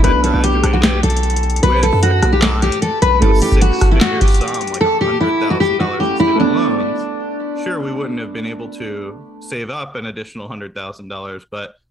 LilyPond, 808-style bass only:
\new Staff \with { instrumentName = "808-style bass" } { \clef bass \time 4/4 \key b \minor \tempo 4 = 151 b,,8. b,,8. b,,4 b,,4. | b,,8. fis,8. b,,4~ b,,16 r8. b,,8 | r1 | r1 |
r1 | r1 | }